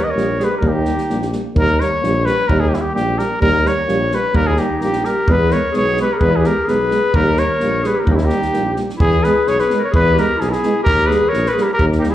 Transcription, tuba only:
0.16 A#1
0.61 D#2
1.10 A#1
1.55 D#2
2.03 A#1
2.49 D#2
2.96 A#1
3.42 D#2
3.88 A#1
4.35 D#2
4.81 A#1
5.29 E2
5.76 B1
6.22 E2
6.68 B1
7.15 D#2
7.62 A#1
8.08 D#2
8.55 A#1
9.01 E2
9.48 B1
9.93 E2
10.42 B1
10.88 D#2
11.33 A#1
11.80 D#2

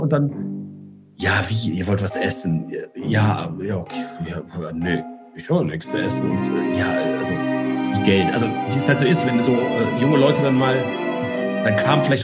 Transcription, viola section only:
1.26 C4
2.16 C4
3.92 B3
4.86 B3
6.34 G3 C4
7.27 G3 C4
8.19 G3 C4
8.65 F3 B3
9.10 F3 B3
9.99 F3 B3
10.89 F3 B3
11.79 G3 C4

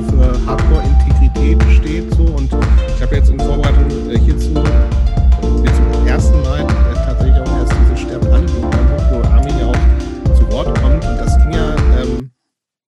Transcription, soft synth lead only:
6.19 C5
6.59 D5
6.95 E5
7.20 F5
8.22 C5
8.63 D5
8.98 E5
9.24 F5
10.26 C5
10.66 D5
11.02 F5
11.17 F5

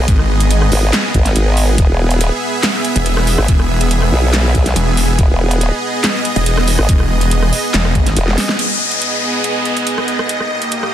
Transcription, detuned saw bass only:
0.08 G#1
2.96 E1
3.48 E1
4.76 E1
6.36 E1
6.89 E1
7.74 E1
7.95 G#1

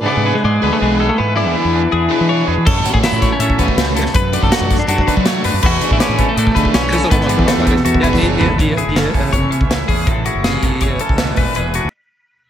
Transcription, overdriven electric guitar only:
0.08 E3 B3 D4 G#4
0.62 E3 B3 D4 G#4
0.81 E3 B3 D4 G#4
1.36 E3 B3 D4 G#4
1.56 E3 B3 D4 G#4
2.10 E3 B3 D4 G#4
2.29 E3 B3 D4 G#4
2.85 F#3 A3 C#4 F#4
3.04 F#3 A3 C#4 F#4
3.58 F#3 A3 C#4 F#4
3.77 F#3 A3 C#4 F#4
4.33 F#3 A3 D4 F#4
4.52 F#3 A3 D4 F#4
5.07 F#3 A3 D4 F#4
5.26 F#3 A3 D4 F#4
5.81 E3 B3 D4 G#4
6.00 E3 B3 D4 G#4
6.56 E3 B3 D4 G#4
6.74 E3 B3 D4 G#4
7.29 E3 B3 D4 G#4
7.48 E3 B3 D4 G#4
8.03 E3 B3 D4 G#4
8.21 E3 B3 D4 G#4

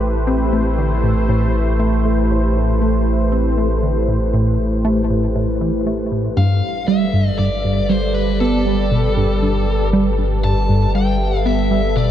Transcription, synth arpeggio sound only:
0.27 C4
0.53 A3
0.78 D3
1.03 A2
1.29 A2
1.80 A3
2.05 A2
2.31 A2
2.56 A2
2.81 A3
3.32 C4
3.58 A3
3.83 D3
4.08 A2
4.34 A2
4.85 A3
5.10 A2
5.36 A2
5.61 E3
5.87 A3
6.12 A2
6.37 G2
6.88 G3
7.14 G2
7.39 G2
7.64 G2
7.90 G3
8.41 B3
8.66 G3
8.92 B2
9.17 G2
9.43 G2
9.93 G3
10.19 G2
10.44 G2
10.69 G2
10.95 G3
11.46 B3
11.71 G3
11.96 B2

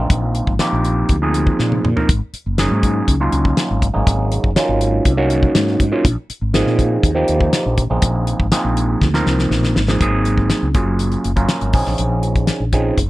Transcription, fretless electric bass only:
0.10 A#1
0.47 G#1
0.72 A#1
1.09 D2
1.59 A#2
1.84 A#2
2.09 G#1
2.33 muted fretless electric bass stroke
2.46 F#1
2.71 G#2
3.08 C#2
3.32 C#2
3.70 G#1
3.96 G#1
4.07 G#1
4.44 F#1
4.69 G#1
5.05 C2
5.55 G#2
5.80 G#2
6.05 A#1
6.29 muted fretless electric bass stroke
6.41 G#1
6.66 A#2
7.03 D#2
7.29 D#2
7.66 A#1
7.90 A#1
8.02 A#1
8.39 G#1
8.64 A#1
9.02 D2
9.26 C2
9.50 A#1
9.75 G#1
10.01 G#1
10.62 C#2
10.75 F#1
11.25 F#1
11.61 G#1
11.73 A#1
11.87 A#1
11.99 A#1
12.60 A#1
12.97 F#1

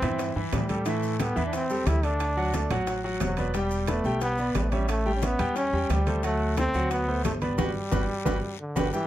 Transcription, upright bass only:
0.02 G2
0.36 G2
0.53 A2
1.36 E2
1.86 D2
2.70 A1
3.21 E1
4.04 B1
4.55 A1
5.39 E2
5.73 E2
5.90 D2
6.74 D2
7.25 G1
7.58 G1
7.92 G1
8.26 G1
8.76 G1

